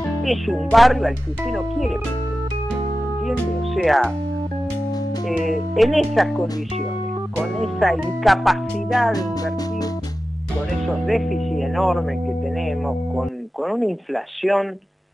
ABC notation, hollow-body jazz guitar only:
X:1
M:4/4
L:1/8
Q:"Swing" 1/4=90
K:E
V:1 name="Hollow-body jazz guitar"
[G,E] z4 z [CE] z | [G,B,^E] z [G,B,E] z4 z | z6 [E,A,C] z | z3 [F,E] z3 [G,DF] |
[E,G,DF]8 |]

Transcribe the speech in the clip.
es un barrio al que usted no quiere pertenecer, ¿entiende? O sea, eh, en esas condiciones, con esa incapacidad de invertir, con esos déficits enormes que tenemos, con, una inflación